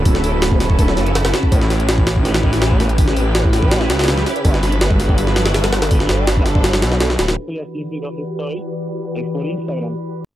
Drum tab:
HH |o---o---o---o---o---o-x-o-o-o---|o---o-x-o---o---o-o---o-o---o-x-|o---o---o---o---o---o-ooo---o-x-|o---o-x-o---o---o---o-o-o-o-o-o-|
SD |--o-----o---o-----o-o---o-o-o---|--o-o---o---o---o-o---o-o---o---|--o-----o---o---o-o-o-ooo-o-o---|--o-o---o---o-----o-o-o-o-o-o-o-|
BD |o---------o---o-o-------------o-|o---------o---o-----o-----o-----|o---------o---o-----------------|o---------o---o-----------------|

HH |o---o---o---o---o-o-o---o---o-o-|--------------------------------|--------------------------------|
SD |--o-o---o---o---o-o-o-o-o-o-o-o-|--------------------------------|--------------------------------|
BD |o---------o---o-----------------|--------------------------------|--------------------------------|